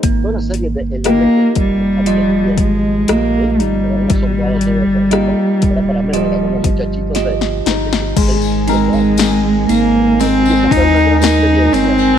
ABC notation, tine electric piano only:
X:1
M:4/4
L:1/8
Q:1/4=59
K:Ab
V:1 name="Tine electric piano"
B,2 [FGe]2 [FGe]2 [FGe]2 | G,2 [FGe]2 [FGe]2 [FGe]2 | A, E A, E A, E A, E |]